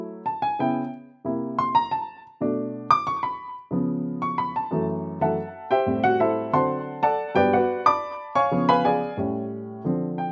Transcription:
Already playing: F#3 A3 E4
0.26 A5
0.42 G#5
0.59 C#3 B3 E4 G5
1.25 C3 A#3 E4
1.59 C6
1.75 A#5
1.91 A5
2.41 B2 A3 D4
2.91 D6
3.07 C#6
3.23 B5
3.71 C#3 F3 B3
4.22 C#6
4.38 B5
4.56 A5
4.71 F#2 E3 A3
5.21 F#2 E3 A3 A4 E5 F#5 A5
5.71 G4 C5 E5 G5
5.86 A2 G3 C4
6.04 F#4 F#5
6.20 E4 A4 C5 E5
6.53 D3 F#3 C4 C5 F#5 A5 C6
7.03 A4 D5 F#5 A5
7.35 G2 F#3 B3 G4 B4 D5 G5
7.53 F#4 B4 D5 F#5
7.86 D5 A5 B5 D6
8.35 C#5 F5 G#5 C#6
8.51 C#3 F3 B3
8.69 B4 F5 G#5 B5
8.85 G#4 D5 F5 G#5
9.17 A2 G3 C#4
9.84 D3 F3 C4
10.18 G5

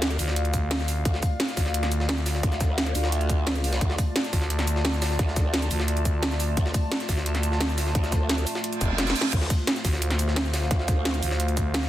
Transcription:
Already playing: D2 A3 F4 D5 F5
0.02 snare, closed hi-hat
0.11 closed hi-hat, shaker
0.19 D2, closed hi-hat, open hi-hat, shaker
0.28 snare
0.36 closed hi-hat
0.45 closed hi-hat
0.54 kick, closed hi-hat, shaker
0.71 snare, closed hi-hat
0.79 snare, shaker
0.88 closed hi-hat, open hi-hat, shaker
1.05 D2, kick, closed hi-hat
1.14 snare
1.23 kick, closed hi-hat, open hi-hat, shaker
1.40 snare, closed hi-hat
1.48 snare, closed hi-hat, shaker
1.57 D2, kick, snare, closed hi-hat, open hi-hat, shaker
1.66 snare
1.74 closed hi-hat
1.83 snare, closed hi-hat
1.92 closed hi-hat, shaker
2.00 snare
2.09 snare, closed hi-hat
2.17 shaker
2.26 snare, closed hi-hat, open hi-hat, shaker
2.35 snare
2.43 D2, kick, closed hi-hat
2.52 snare, shaker
2.61 kick, snare, closed hi-hat, shaker
2.78 snare, closed hi-hat
2.86 snare, closed hi-hat, shaker
2.95 D2, closed hi-hat, open hi-hat, shaker
3.04 snare
3.12 closed hi-hat
3.21 closed hi-hat
3.29 kick, closed hi-hat, shaker
3.47 snare, closed hi-hat
3.55 C#2, closed hi-hat, shaker
3.64 closed hi-hat, open hi-hat, shaker
3.73 snare, closed hi-hat
3.81 D2 A5, kick, closed hi-hat
3.90 snare
3.98 kick, closed hi-hat, open hi-hat, shaker
4.16 snare, closed hi-hat
4.24 snare, closed hi-hat, shaker
4.33 D2, kick, snare, closed hi-hat, open hi-hat, shaker
4.42 snare
4.50 closed hi-hat
4.59 snare, closed hi-hat
4.67 closed hi-hat, shaker
4.76 snare
4.85 snare, closed hi-hat
4.93 shaker
5.02 snare, closed hi-hat, open hi-hat, shaker
5.11 snare
5.19 D2, kick, snare, closed hi-hat
5.28 snare
5.36 kick, snare, closed hi-hat, shaker
5.54 snare, closed hi-hat
5.62 closed hi-hat, shaker
5.71 D2, closed hi-hat, open hi-hat, shaker
5.80 snare
5.88 closed hi-hat
5.97 closed hi-hat
6.05 kick, closed hi-hat, shaker
6.23 snare, closed hi-hat
6.31 snare, shaker
6.40 closed hi-hat, open hi-hat, shaker
6.57 D2, kick, closed hi-hat
6.66 snare
6.74 kick, closed hi-hat, open hi-hat, shaker
6.92 snare, closed hi-hat
7.00 snare, closed hi-hat, shaker
7.09 D2, kick, snare, closed hi-hat, open hi-hat, shaker
7.17 snare
7.26 closed hi-hat
7.35 snare, closed hi-hat
7.43 closed hi-hat, shaker
7.52 snare
7.61 snare, closed hi-hat
7.69 shaker
7.78 snare, closed hi-hat, open hi-hat, shaker
7.86 snare
7.95 D2, kick, closed hi-hat
8.04 snare, shaker
8.12 kick, snare, closed hi-hat, shaker
8.29 snare, closed hi-hat
8.38 closed hi-hat, shaker
8.47 closed hi-hat, open hi-hat, shaker
8.55 snare
8.64 closed hi-hat, reverse cymbal
8.73 closed hi-hat, shaker
8.81 F1, kick, closed hi-hat, shaker
8.98 snare, closed hi-hat
9.07 snare, closed hi-hat, shaker
9.10 snare
9.16 closed hi-hat, open hi-hat, shaker
9.21 snare
9.33 D2 C5 F5, kick, closed hi-hat, crash
9.42 snare
9.50 kick, closed hi-hat, open hi-hat, shaker
9.67 snare, closed hi-hat
9.76 snare, closed hi-hat, shaker
9.85 D2, kick, snare, closed hi-hat, open hi-hat, shaker
9.93 snare
10.02 closed hi-hat
10.11 snare, closed hi-hat
10.19 closed hi-hat, shaker
10.28 snare
10.36 snare, closed hi-hat
10.45 shaker
10.54 snare, closed hi-hat, open hi-hat, shaker
10.62 snare
10.71 D2, kick, snare, closed hi-hat
10.79 snare
10.88 kick, snare, closed hi-hat, shaker
11.05 snare, closed hi-hat
11.14 closed hi-hat, shaker
11.23 D2, closed hi-hat, open hi-hat, shaker
11.31 snare
11.40 closed hi-hat
11.48 closed hi-hat
11.57 kick, closed hi-hat, shaker
11.74 snare, closed hi-hat
11.83 snare, shaker

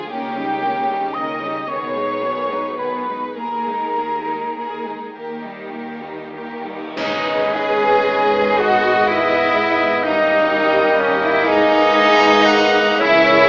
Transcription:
Already playing: F3 G#3 F4 G#4
0.10 C#2 C#3 D#3 A#3 C#4 G4 A#4 G5
0.37 G3 C#4 D#4 G4
0.63 D#3 A#3 C#4 A#4
0.89 G3 C#4 D#4 G4
1.14 D#3 A#3 C#4 A#4 D#5 D#6
1.42 G3 C#4 D#4 G4
1.67 B1 B2 D#3 B3 G#4 C#5 C#6
1.96 G#3 D#4 B4
2.23 D#3 B3 G#4
2.49 G#3 D#4 B4
2.78 D#3 B3 G#4 B4 B5
3.07 G#3 D#4 B4
3.37 D#2 D#3 A#3 G#4 A#4 A#5
3.67 G#3 D#4 G#4
3.98 A#3 G#4 A#4
4.27 G#3 D#4 G#4
4.57 A#3 G#4 A#4
4.85 G#3 D#4 G#4
5.14 D#2 D#3 A#3 G4 A#4
5.43 G3 D#4 G4
5.72 A#3 G4 A#4
6.02 G3 D#4 G4
6.34 A#3 G4 A#4
6.65 G3 D#4 G4
6.96 G#1 D#3 G#3 B3 C#4 D#4 B4 D#5 G#5, concert bass drum, crash
7.54 G#4 G#5
8.58 B3 F#4 D#5 F#5
9.07 E4 E5
10.03 D#3 G3 A#3 C#4 D#4 A#4 D#5 G5
11.00 C#4 C#5
11.23 E4 E5
11.45 D#3 G#3 B3 D#4 G#4 B4 D#5 G#5
11.94 E5 G#5
12.46 F#5
12.99 C#2 C#3 E3 A#3 C#4 E4 A#4 C#5 E5

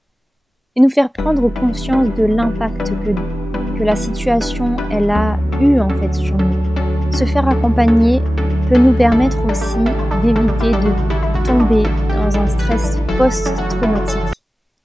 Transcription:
1.18 E1 E3 G3 B3 D4 E4 G4 B4, shaker
1.31 shaker
1.56 G3 D4 E4 B4, shaker
1.68 shaker
1.81 shaker
1.93 G3 D4 E4 B4
2.05 shaker
2.18 shaker
2.30 shaker
2.42 G3 D4 E4 B4
2.55 shaker
2.67 shaker
2.80 G3 D4 E4 B4, shaker
3.05 shaker
3.17 G3 D4 E4 B4, shaker
3.29 shaker
3.54 G3 D4 E4 B4, shaker
3.67 shaker
3.79 shaker
3.91 G3 D4 E4 B4
4.04 shaker
4.16 shaker
4.29 shaker
4.41 G3 D4 E4 B4
4.53 shaker
4.66 shaker
4.78 G3 D4 E4 B4, shaker
5.03 shaker
5.15 D2 D3 F#3 A3 C#4 D4 F#4 A4 C#5, shaker
5.28 shaker
5.52 F#3 C#4 D4 A4, shaker
5.65 shaker
5.77 shaker
5.90 F#3 C#4 D4 A4
6.02 shaker
6.14 shaker
6.27 shaker
6.39 F#3 C#4 D4 A4
6.52 shaker
6.64 shaker
6.76 F#3 C#4 D4 A4, shaker
7.01 shaker
7.13 F#3 C#4 D4 E4 A4, shaker
7.26 shaker
7.51 F#3 C#4 D4 A4, shaker
7.63 shaker
7.76 shaker
7.88 F#3 C#4 D4 A4
8.00 shaker
8.13 shaker
8.25 shaker
8.38 F#3 C#4 D4 A4
8.50 shaker
8.62 shaker
8.75 F#3 C#4 D4 A4, shaker
9.00 shaker
9.12 A1 E3 G3 D4 E4 A4, shaker
9.24 shaker
9.49 G3 D4 E4 A4, shaker
9.61 A3 G4, shaker
9.74 G3, shaker
9.86 G3 D4 E4 A4
9.99 G3, high woodblock, shaker
10.11 D4 A4, shaker
10.23 high conga, shaker
10.36 G3 A3 D4 E4 A4
10.48 G3, low conga, shaker
10.60 E4 G4, shaker
10.73 G3 D4 E4 A4, shaker
10.85 A3 F#4, high conga
10.98 low conga, shaker
11.10 G3 D4 E4 A4, shaker
11.23 E4, shaker
11.34 F#4, low conga
11.47 G3 D4 E4 A4, high woodblock, shaker
11.60 D4, shaker
11.72 shaker
11.85 G3 A3 D4 E4 A4
11.97 shaker
12.10 G4, shaker
12.22 high conga, shaker
12.34 G3 D4 E4 A4
12.47 low conga, shaker
12.59 B4, shaker
12.71 G3 D4 E4 A4, shaker
12.83 D4, high conga
12.96 shaker
13.08 F#1 C#3 F#3 A3 C#4 E4 A4, shaker
13.21 shaker
13.46 F#3 C#4 E4 A4, shaker
13.58 A3 F#4, shaker
13.71 F#3, shaker
13.83 F#3 C#4 E4 A4
13.95 F#3, high woodblock, shaker
14.08 C#4 A4, shaker
14.20 high conga, shaker

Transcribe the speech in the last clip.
et nous faire prendre conscience de l'impact que, la situation elle a eu en fait sur nous. Se faire accompagner peut nous permettre aussi d'éviter de tomber dans un stress post-traumatique